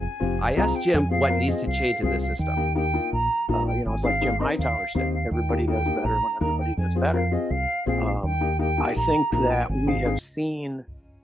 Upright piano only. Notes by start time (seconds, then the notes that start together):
0.20 C4 F4 G4
0.56 C4 F4 G#4
1.10 C4 F4 G#4
1.29 C4 F4 A#4
1.47 C4 F4 G#4
2.02 C4 F4 G#4
2.57 A#3 D#4 G4
2.75 A#3 D#4 G4
2.93 A#3 D#4 F4
3.48 A#3 D#4 F4
4.03 C4 D#4 G#4
4.21 C4 D#4 G#4
4.40 C4 D#4 A#4
4.95 C4 D#4 G4
5.49 A#3 D#4 G4
5.67 A#3 D#4 F4
5.85 A#3 D#4 G4
6.40 A#3 D#4 A#4
6.95 C4 F4 G#4
7.13 C4 F4 A#4
7.31 C4 F4 G#4
7.86 C4 F4 G#4
8.40 A#3 D#4 G4
8.59 A#3 D#4 G4
8.77 A#3 D#4 G4
9.32 A#3 D#4 F4
9.87 C4 D#4 G#4
10.05 C4 D#4 G#4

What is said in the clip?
I asked Jim what needs to change in this system. Uh, you know, it's like Jim Hightower said everybody does better when everybody does better. Um, I think that we have seen